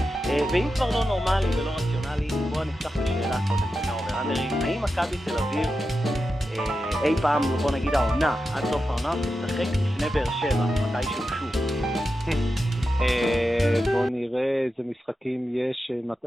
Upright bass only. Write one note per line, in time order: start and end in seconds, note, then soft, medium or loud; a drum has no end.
0.00 0.12 D2 medium
0.13 muted upright bass stroke soft
0.24 0.49 C2 medium
0.49 0.74 A#1 medium
0.75 1.00 A1 medium
1.01 1.26 G1 medium
1.26 1.52 F1 medium
1.52 1.77 A1 medium
1.78 2.03 A#1 medium
2.03 2.28 C2 medium
2.29 2.54 C#2 loud
2.54 2.80 D#2 medium
2.80 3.06 E2 loud
3.06 3.31 F2 medium
3.32 3.57 G2 loud
3.58 3.83 E2 medium
3.83 4.08 F2 loud
4.09 4.34 G2 medium
4.35 4.60 D2 medium
4.61 4.86 C2 medium
4.87 5.11 E2 medium
5.12 5.37 F2 medium
5.38 5.63 G2 loud
5.63 5.88 A2 medium
5.89 6.14 A#2 medium
6.15 6.40 B2 medium
6.40 6.65 A2 medium
6.66 6.91 E2 medium
6.91 7.16 F2 medium
7.17 7.42 A2 medium
7.43 7.67 F2 medium
7.68 7.93 E2 medium
7.94 8.19 C2 medium
8.20 8.45 D2 medium
8.46 8.71 A1 medium
8.72 8.97 C2 medium
8.97 9.22 D#2 medium
9.23 9.47 G2 medium
9.48 9.73 F2 medium
9.74 9.99 G2 medium
9.99 10.07 A2 medium
10.07 10.15 G2 medium
10.16 10.24 F2 medium
10.24 10.50 C3 medium
10.50 10.75 A#2 loud
10.76 11.01 G#2 loud
11.02 11.27 E2 loud
11.28 11.53 F2 medium
11.54 11.79 D2 medium
11.79 12.04 C2 medium
12.05 12.30 A1 loud
12.31 12.56 G1 medium
12.56 12.81 A#1 loud
12.83 13.07 C2 loud
13.08 13.33 E2 loud
13.33 13.58 F2 medium
13.59 13.84 G2 medium
13.85 14.09 A2 medium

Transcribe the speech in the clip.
אה, ואם כבר לא נורמלי ולא רציונלי, בואו נפתח בשאלה קודם לפני האובראנדרים. האם מכבי תל אביב אה, אי פעם, בוא נגיד העונה, עד סוף העונה, תשחק לפני באר שבע, מתישהו שוב. אה, בואו נראה איזה משחקים יש, אה,